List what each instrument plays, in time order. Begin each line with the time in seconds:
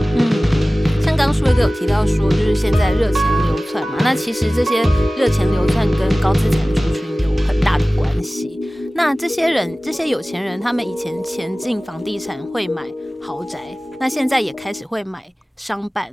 Already playing: detuned saw bass G#1, vibraphone D#4 F#4 G#4 B4, santur D#5 F#5
0.01 snare
0.19 snare, open hi-hat
0.31 snare, open hi-hat
0.42 detuned saw bass G#1, snare, open hi-hat
0.52 snare, open hi-hat
0.60 detuned saw bass G#1, ride
0.85 snare
1.04 snare, ride
1.28 snare
1.45 detuned saw bass G#1, vibraphone D#4 F#4 G#4 B4, santur B4, kick, ride
1.88 detuned saw bass G#1, ride
2.10 vibraphone D#4 F#4 G#4 B4
2.30 snare, open hi-hat
2.55 ride
2.73 santur D#5, kick, ride
3.15 santur C#5, ride
3.40 snare
3.57 ride
3.82 santur B4
3.99 santur B4, snare, ride
4.24 ride
4.41 detuned saw bass D#2, ride
4.66 santur C#5, ride
4.83 detuned saw bass G#1, vibraphone D#4 F#4 G#4 B4, santur D#5, kick, ride
5.26 detuned saw bass G#1, ride
5.49 vibraphone D#4 F#4 G#4 B4
5.68 snare, ride
5.93 snare
6.10 snare, open hi-hat
6.34 snare, open hi-hat
6.52 snare, open hi-hat
6.76 snare, open hi-hat
6.95 ride
7.19 detuned saw bass G#1, ride
7.37 detuned saw bass G#1, ride
7.62 snare
7.79 snare, ride
8.04 snare
8.20 vibraphone D#4 F#4 G#4, music box G#4, santur B4
8.25 vibraphone B3
8.45 music box D#5
8.63 music box D#4
8.87 music box G#4
9.06 music box D#4
9.29 music box A#4
9.51 santur D#5
9.90 santur C#5, music box G#5
10.14 music box D#5
10.60 santur B4
10.74 music box D#4
10.79 santur A#4
11.17 music box D#5
11.44 santur B4
11.60 music box G#4, santur D#5
11.83 music box D#5
12.01 music box D#4
12.26 music box G#4
12.44 music box D#4
12.68 music box A#4
13.28 music box G#5
13.52 music box D#5
14.12 music box D#4
14.54 music box D#5